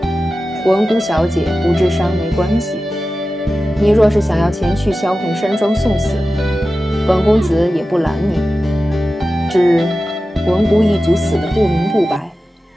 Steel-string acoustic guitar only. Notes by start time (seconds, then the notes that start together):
0.02 E2 B2 E3 G3 D4 G4
0.59 E3 G3 D4 G4
1.17 E3 G3 D4 G4
1.45 E3 G3 D4 G4
1.74 E3 G3 D4 G4
2.03 E3 G3 D4 G4
2.31 D3 G3 D4 A4
2.89 D3 G3 D4 A4
3.47 D3 G3 D4 A4
3.77 G3 D4 A4
4.05 D3 G3 D4 A4
4.34 G3 D4 A4
4.63 G3 B3 D4 A4
5.20 G3 B3 D4 A4
5.76 E3 G3 D4 G4
6.04 E3 G3 D4 G4
6.33 E3 G3 D4 G4
6.62 A3 D4 G4
6.92 D3 A3 D4 G4
7.49 D3 A3 D4 G4
8.06 D3 A3 D4 G4
8.34 A3 D4 G4
8.63 D3 A3 D4 G4
8.92 A3 D4 G4
9.20 E2 B2 E3 G3 D4 G4
9.78 E3 G3 D4 G4
10.36 E3 G3 D4 G4
10.64 E3 G3 D4 G4
10.92 E3 G3 D4 G4
11.22 E3 G3 D4 G4
11.51 D3 A3 D4 G4
12.08 D3 A3 D4 G4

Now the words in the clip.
：“文姑小姐不治伤没关系，你若是想要前去销魂山庄送死，本公子也不拦你。只文姑一族死的不明不白，